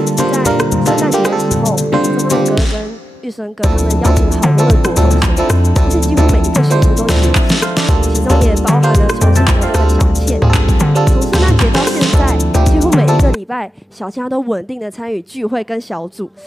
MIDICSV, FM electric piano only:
0, 0, Header, 1, 2, 480
1, 0, Start_track
1, 0, Key_signature, -1, "minor"
1, 0, Tempo, 530973
1, 1369, Time_signature, 4, 2, 24, 8
1, 12075, End_track
2, 0, Start_track
2, 0, Title_t, "FM electric piano"
2, 0, Program_c, 0, 5
2, 0, Control_c, 0, 64, 127
2, 0, Note_on_c, 0, 50, 82
2, 0, Note_on_c, 0, 55, 78
2, 0, Note_on_c, 0, 58, 76
2, 0, Note_on_c, 0, 62, 76
2, 0, Note_on_c, 0, 65, 77
2, 0, Note_on_c, 0, 69, 92
2, 102, Note_off_c, 0, 50, 0
2, 103, Note_off_c, 0, 55, 0
2, 105, Note_off_c, 0, 58, 0
2, 106, Note_off_c, 0, 62, 0
2, 108, Note_off_c, 0, 65, 0
2, 109, Note_off_c, 0, 69, 0
2, 164, Note_on_c, 0, 50, 80
2, 167, Note_on_c, 0, 55, 75
2, 170, Note_on_c, 0, 58, 75
2, 172, Note_on_c, 0, 62, 70
2, 176, Note_on_c, 0, 65, 75
2, 178, Note_on_c, 0, 72, 83
2, 363, Note_off_c, 0, 50, 0
2, 364, Note_off_c, 0, 55, 0
2, 366, Note_off_c, 0, 58, 0
2, 367, Note_off_c, 0, 62, 0
2, 369, Note_off_c, 0, 65, 0
2, 370, Note_off_c, 0, 72, 0
2, 405, Note_on_c, 0, 50, 83
2, 408, Note_on_c, 0, 55, 77
2, 411, Note_on_c, 0, 58, 79
2, 414, Note_on_c, 0, 62, 77
2, 417, Note_on_c, 0, 65, 78
2, 419, Note_on_c, 0, 70, 91
2, 700, Note_off_c, 0, 50, 0
2, 701, Note_off_c, 0, 55, 0
2, 702, Note_off_c, 0, 58, 0
2, 704, Note_off_c, 0, 62, 0
2, 705, Note_off_c, 0, 65, 0
2, 707, Note_off_c, 0, 70, 0
2, 777, Note_on_c, 0, 50, 83
2, 779, Note_on_c, 0, 55, 77
2, 782, Note_on_c, 0, 58, 75
2, 785, Note_on_c, 0, 62, 73
2, 788, Note_on_c, 0, 65, 77
2, 791, Note_on_c, 0, 69, 89
2, 966, Note_off_c, 0, 50, 0
2, 967, Note_off_c, 0, 55, 0
2, 969, Note_off_c, 0, 58, 0
2, 970, Note_off_c, 0, 62, 0
2, 971, Note_off_c, 0, 65, 0
2, 973, Note_off_c, 0, 69, 0
2, 1017, Note_on_c, 0, 50, 80
2, 1020, Note_on_c, 0, 55, 77
2, 1022, Note_on_c, 0, 58, 76
2, 1025, Note_on_c, 0, 62, 75
2, 1028, Note_on_c, 0, 65, 74
2, 1031, Note_on_c, 0, 67, 93
2, 1115, Note_off_c, 0, 50, 0
2, 1117, Note_off_c, 0, 55, 0
2, 1123, Note_off_c, 0, 62, 0
2, 1126, Note_off_c, 0, 65, 0
2, 1126, Note_on_c, 0, 50, 89
2, 1128, Note_on_c, 0, 55, 82
2, 1129, Note_off_c, 0, 58, 0
2, 1131, Note_on_c, 0, 60, 81
2, 1134, Note_off_c, 0, 67, 0
2, 1134, Note_on_c, 0, 62, 81
2, 1137, Note_on_c, 0, 65, 77
2, 1140, Control_c, 0, 64, 0
2, 1140, Note_on_c, 0, 68, 76
2, 1197, Note_off_c, 0, 68, 0
2, 1197, Note_on_c, 0, 69, 98
2, 1300, Control_c, 0, 64, 127
2, 1607, Note_off_c, 0, 50, 0
2, 1608, Note_off_c, 0, 55, 0
2, 1610, Note_off_c, 0, 60, 0
2, 1611, Note_off_c, 0, 62, 0
2, 1613, Note_off_c, 0, 65, 0
2, 1643, Note_off_c, 0, 69, 0
2, 1736, Note_on_c, 0, 50, 81
2, 1739, Note_on_c, 0, 55, 79
2, 1743, Note_on_c, 0, 60, 79
2, 1745, Note_on_c, 0, 62, 76
2, 1748, Note_on_c, 0, 65, 76
2, 1751, Note_on_c, 0, 72, 96
2, 2021, Note_off_c, 0, 50, 0
2, 2023, Note_off_c, 0, 55, 0
2, 2025, Note_off_c, 0, 60, 0
2, 2026, Note_off_c, 0, 62, 0
2, 2027, Note_off_c, 0, 65, 0
2, 2029, Note_off_c, 0, 72, 0
2, 2086, Note_on_c, 0, 50, 80
2, 2088, Note_on_c, 0, 55, 73
2, 2092, Note_on_c, 0, 60, 74
2, 2094, Note_on_c, 0, 62, 72
2, 2097, Note_on_c, 0, 65, 73
2, 2100, Note_on_c, 0, 67, 88
2, 2284, Note_off_c, 0, 50, 0
2, 2285, Note_off_c, 0, 55, 0
2, 2287, Note_off_c, 0, 60, 0
2, 2288, Note_off_c, 0, 62, 0
2, 2289, Note_off_c, 0, 65, 0
2, 2291, Note_off_c, 0, 67, 0
2, 2340, Control_c, 0, 64, 0
2, 3287, Note_on_c, 0, 53, 86
2, 3290, Note_on_c, 0, 60, 77
2, 3294, Note_on_c, 0, 62, 76
2, 3297, Note_on_c, 0, 64, 79
2, 3300, Note_on_c, 0, 69, 94
2, 3443, Control_c, 0, 64, 127
2, 3580, Note_off_c, 0, 53, 0
2, 3582, Note_off_c, 0, 60, 0
2, 3584, Note_off_c, 0, 62, 0
2, 3586, Note_off_c, 0, 64, 0
2, 3587, Note_off_c, 0, 69, 0
2, 3658, Note_on_c, 0, 53, 87
2, 3662, Note_on_c, 0, 60, 77
2, 3666, Note_on_c, 0, 62, 79
2, 3669, Note_on_c, 0, 64, 82
2, 3672, Note_on_c, 0, 69, 96
2, 4033, Note_off_c, 0, 53, 0
2, 4035, Note_off_c, 0, 60, 0
2, 4037, Note_off_c, 0, 62, 0
2, 4039, Note_off_c, 0, 64, 0
2, 4041, Note_off_c, 0, 69, 0
2, 4140, Note_on_c, 0, 53, 84
2, 4143, Note_on_c, 0, 60, 79
2, 4147, Note_on_c, 0, 62, 78
2, 4150, Note_on_c, 0, 64, 77
2, 4154, Note_on_c, 0, 69, 94
2, 4423, Note_off_c, 0, 53, 0
2, 4425, Note_off_c, 0, 60, 0
2, 4427, Note_off_c, 0, 62, 0
2, 4429, Note_off_c, 0, 64, 0
2, 4431, Note_off_c, 0, 69, 0
2, 4487, Note_on_c, 0, 53, 81
2, 4491, Note_on_c, 0, 60, 77
2, 4494, Note_on_c, 0, 62, 74
2, 4498, Note_on_c, 0, 64, 75
2, 4501, Note_on_c, 0, 69, 94
2, 4781, Note_off_c, 0, 53, 0
2, 4783, Note_off_c, 0, 60, 0
2, 4784, Note_off_c, 0, 62, 0
2, 4786, Note_off_c, 0, 64, 0
2, 4788, Note_off_c, 0, 69, 0
2, 4860, Note_on_c, 0, 53, 87
2, 4863, Note_on_c, 0, 60, 79
2, 4867, Note_on_c, 0, 62, 81
2, 4870, Note_on_c, 0, 64, 79
2, 4874, Note_on_c, 0, 69, 95
2, 5143, Note_off_c, 0, 53, 0
2, 5145, Note_off_c, 0, 60, 0
2, 5147, Note_off_c, 0, 62, 0
2, 5149, Note_off_c, 0, 64, 0
2, 5151, Note_off_c, 0, 69, 0
2, 5207, Note_on_c, 0, 53, 82
2, 5211, Note_on_c, 0, 60, 77
2, 5215, Note_on_c, 0, 62, 77
2, 5218, Note_on_c, 0, 64, 78
2, 5221, Note_on_c, 0, 69, 94
2, 5500, Note_off_c, 0, 53, 0
2, 5502, Note_off_c, 0, 60, 0
2, 5504, Note_off_c, 0, 62, 0
2, 5506, Note_off_c, 0, 64, 0
2, 5508, Note_off_c, 0, 69, 0
2, 5579, Note_on_c, 0, 53, 92
2, 5582, Note_on_c, 0, 60, 81
2, 5586, Note_on_c, 0, 62, 80
2, 5590, Note_on_c, 0, 64, 80
2, 5593, Note_on_c, 0, 69, 98
2, 5954, Note_off_c, 0, 53, 0
2, 5956, Note_off_c, 0, 60, 0
2, 5958, Note_off_c, 0, 62, 0
2, 5960, Note_off_c, 0, 64, 0
2, 5961, Note_off_c, 0, 69, 0
2, 6058, Note_on_c, 0, 53, 83
2, 6061, Note_on_c, 0, 60, 78
2, 6065, Note_on_c, 0, 62, 79
2, 6069, Note_on_c, 0, 64, 81
2, 6072, Note_on_c, 0, 72, 92
2, 6342, Note_off_c, 0, 53, 0
2, 6344, Note_off_c, 0, 60, 0
2, 6346, Note_off_c, 0, 62, 0
2, 6348, Note_off_c, 0, 64, 0
2, 6349, Note_off_c, 0, 72, 0
2, 6406, Note_on_c, 0, 53, 88
2, 6410, Note_on_c, 0, 60, 80
2, 6413, Note_on_c, 0, 62, 80
2, 6417, Note_on_c, 0, 64, 76
2, 6420, Note_on_c, 0, 69, 93
2, 6653, Note_on_c, 0, 81, 65
2, 6654, Note_off_c, 0, 69, 0
2, 6658, Note_on_c, 0, 76, 57
2, 6700, Note_off_c, 0, 53, 0
2, 6702, Note_off_c, 0, 60, 0
2, 6704, Note_off_c, 0, 62, 0
2, 6705, Note_off_c, 0, 64, 0
2, 6879, Note_off_c, 0, 81, 0
2, 6882, Note_off_c, 0, 76, 0
2, 6893, Note_on_c, 0, 77, 78
2, 6899, Note_on_c, 0, 72, 66
2, 7016, Note_off_c, 0, 77, 0
2, 7019, Note_off_c, 0, 72, 0
2, 7025, Note_on_c, 0, 74, 68
2, 7031, Note_on_c, 0, 69, 57
2, 7126, Note_on_c, 0, 55, 86
2, 7129, Note_off_c, 0, 69, 0
2, 7129, Note_on_c, 0, 58, 78
2, 7133, Note_on_c, 0, 62, 79
2, 7137, Note_on_c, 0, 65, 78
2, 7140, Note_on_c, 0, 69, 92
2, 7142, Control_c, 0, 64, 0
2, 7251, Note_off_c, 0, 74, 0
2, 7312, Control_c, 0, 64, 127
2, 7420, Note_off_c, 0, 55, 0
2, 7422, Note_off_c, 0, 58, 0
2, 7423, Note_off_c, 0, 62, 0
2, 7425, Note_off_c, 0, 65, 0
2, 7427, Note_off_c, 0, 69, 0
2, 7499, Note_on_c, 0, 55, 91
2, 7502, Note_on_c, 0, 58, 83
2, 7507, Note_on_c, 0, 62, 82
2, 7510, Note_on_c, 0, 65, 81
2, 7514, Note_on_c, 0, 69, 96
2, 7874, Note_off_c, 0, 55, 0
2, 7876, Note_off_c, 0, 58, 0
2, 7878, Note_off_c, 0, 62, 0
2, 7880, Note_off_c, 0, 65, 0
2, 7882, Note_off_c, 0, 69, 0
2, 7979, Note_on_c, 0, 55, 83
2, 7982, Note_on_c, 0, 58, 75
2, 7985, Note_on_c, 0, 62, 79
2, 7990, Note_on_c, 0, 65, 77
2, 7993, Note_on_c, 0, 72, 94
2, 8263, Note_off_c, 0, 55, 0
2, 8264, Note_off_c, 0, 58, 0
2, 8266, Note_off_c, 0, 62, 0
2, 8268, Note_off_c, 0, 65, 0
2, 8270, Note_off_c, 0, 72, 0
2, 8333, Note_on_c, 0, 79, 68
2, 8338, Note_on_c, 0, 74, 56
2, 8456, Note_off_c, 0, 79, 0
2, 8459, Note_off_c, 0, 74, 0
2, 8466, Note_on_c, 0, 81, 70
2, 8472, Note_on_c, 0, 76, 61
2, 8691, Note_off_c, 0, 81, 0
2, 8694, Note_off_c, 0, 76, 0
2, 8704, Note_on_c, 0, 77, 66
2, 8709, Note_on_c, 0, 72, 56
2, 8806, Note_on_c, 0, 55, 92
2, 8810, Note_on_c, 0, 60, 81
2, 8813, Note_on_c, 0, 62, 85
2, 8817, Note_on_c, 0, 65, 87
2, 8820, Control_c, 0, 64, 0
2, 8820, Note_on_c, 0, 69, 102
2, 8930, Note_off_c, 0, 77, 0
2, 8933, Note_off_c, 0, 72, 0
2, 8959, Control_c, 0, 64, 127
2, 9287, Note_off_c, 0, 55, 0
2, 9289, Note_off_c, 0, 60, 0
2, 9291, Note_off_c, 0, 62, 0
2, 9293, Note_off_c, 0, 65, 0
2, 9294, Note_off_c, 0, 69, 0
2, 9418, Note_on_c, 0, 55, 87
2, 9421, Note_on_c, 0, 60, 81
2, 9425, Note_on_c, 0, 62, 81
2, 9429, Note_on_c, 0, 65, 83
2, 9432, Note_on_c, 0, 68, 77
2, 9478, Note_off_c, 0, 68, 0
2, 9490, Note_on_c, 0, 69, 97
2, 9794, Note_off_c, 0, 55, 0
2, 9795, Note_off_c, 0, 60, 0
2, 9797, Note_off_c, 0, 62, 0
2, 9799, Note_off_c, 0, 65, 0
2, 9829, Note_off_c, 0, 69, 0
2, 9899, Note_on_c, 0, 55, 88
2, 9903, Note_on_c, 0, 60, 80
2, 9907, Note_on_c, 0, 62, 77
2, 9910, Note_on_c, 0, 65, 81
2, 9914, Note_on_c, 0, 69, 96
2, 10183, Note_off_c, 0, 55, 0
2, 10185, Note_off_c, 0, 60, 0
2, 10187, Note_off_c, 0, 62, 0
2, 10189, Note_off_c, 0, 65, 0
2, 10190, Note_off_c, 0, 69, 0
2, 10248, Note_on_c, 0, 55, 81
2, 10250, Note_on_c, 0, 60, 77
2, 10254, Note_on_c, 0, 62, 74
2, 10258, Note_on_c, 0, 65, 80
2, 10261, Note_on_c, 0, 69, 93
2, 10541, Note_off_c, 0, 55, 0
2, 10542, Note_off_c, 0, 60, 0
2, 10544, Note_off_c, 0, 62, 0
2, 10546, Note_off_c, 0, 65, 0
2, 10548, Note_off_c, 0, 69, 0
2, 10619, Note_on_c, 0, 55, 86
2, 10622, Note_on_c, 0, 60, 82
2, 10626, Note_on_c, 0, 62, 80
2, 10630, Note_on_c, 0, 65, 76
2, 10633, Note_on_c, 0, 72, 94
2, 10903, Note_off_c, 0, 55, 0
2, 10905, Note_off_c, 0, 60, 0
2, 10906, Note_off_c, 0, 62, 0
2, 10908, Note_off_c, 0, 65, 0
2, 10910, Note_off_c, 0, 72, 0
2, 10966, Note_on_c, 0, 53, 83
2, 10969, Note_on_c, 0, 60, 81
2, 10973, Note_on_c, 0, 62, 78
2, 10976, Note_on_c, 0, 64, 77
2, 10980, Note_on_c, 0, 69, 95
2, 10981, Control_c, 0, 64, 0
2, 11126, Control_c, 0, 64, 127
2, 11260, Note_off_c, 0, 53, 0
2, 11261, Note_off_c, 0, 60, 0
2, 11263, Note_off_c, 0, 62, 0
2, 11265, Note_off_c, 0, 64, 0
2, 11267, Note_off_c, 0, 69, 0
2, 11338, Note_on_c, 0, 53, 86
2, 11342, Note_on_c, 0, 60, 79
2, 11345, Note_on_c, 0, 62, 80
2, 11348, Note_on_c, 0, 64, 81
2, 11352, Note_on_c, 0, 67, 93
2, 11714, Note_off_c, 0, 53, 0
2, 11715, Note_off_c, 0, 60, 0
2, 11717, Note_off_c, 0, 62, 0
2, 11719, Note_off_c, 0, 64, 0
2, 11721, Note_off_c, 0, 67, 0
2, 11818, Note_on_c, 0, 53, 86
2, 11821, Note_on_c, 0, 60, 80
2, 11825, Note_on_c, 0, 62, 80
2, 11828, Note_on_c, 0, 64, 81
2, 11832, Note_on_c, 0, 69, 95
2, 12075, Note_off_c, 0, 53, 0
2, 12075, Note_off_c, 0, 60, 0
2, 12075, Note_off_c, 0, 62, 0
2, 12075, Note_off_c, 0, 64, 0
2, 12075, Note_off_c, 0, 69, 0
2, 12075, End_track
0, 0, End_of_file